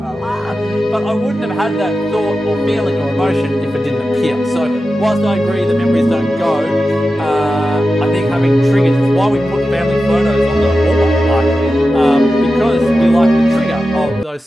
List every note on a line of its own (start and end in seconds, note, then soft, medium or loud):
0.06 4.74 G#1 soft
0.06 0.69 F#3 soft
0.06 1.32 G#4 soft
0.06 1.33 B4 soft
0.06 1.32 D#5 soft
0.71 1.36 G#3 soft
1.36 2.54 D#4 medium
1.36 3.61 G#4 soft
1.36 3.62 B4 soft
1.36 3.61 D#5 soft
2.55 3.65 C#4 soft
3.64 4.78 B3 medium
3.64 4.75 G#4 soft
3.64 4.76 B4 soft
3.64 4.76 D#5 soft
4.77 7.17 G#1 soft
4.77 5.41 G#3 medium
4.77 6.04 G#4 soft
4.77 6.05 C#5 soft
5.42 6.07 A#3 soft
6.06 7.21 E4 medium
6.06 7.18 G#4 soft
6.06 7.18 C#5 soft
6.06 7.19 C#5 soft
7.20 8.25 G#1 soft
7.20 8.26 D#4 medium
7.20 9.32 G#4 soft
7.20 9.37 B4 soft
7.20 9.32 D#5 soft
8.26 9.37 B1 soft
8.26 9.36 C#4 medium
9.35 10.54 C#2 medium
9.35 9.94 F#3 medium
9.35 11.62 G#4 medium
9.35 11.63 C#5 medium
9.35 11.62 E5 medium
9.96 10.56 G#3 medium
10.56 11.66 E2 soft
10.56 11.66 D#4 medium
11.65 12.81 D#2 medium
11.65 12.22 C#4 medium
11.65 12.80 G#4 medium
11.65 12.80 B4 medium
11.65 12.82 D#5 medium
12.22 12.82 B3 medium
12.81 14.06 D#2 medium
12.81 13.44 A#3 medium
12.81 14.08 G4 soft
12.81 14.09 C#5 soft
12.81 14.07 D#5 soft
13.43 14.08 G3 medium
14.08 14.23 G#1 soft
14.08 14.23 G#3 medium
14.08 14.23 G#4 soft
14.08 14.23 B4 soft
14.08 14.23 D#5 soft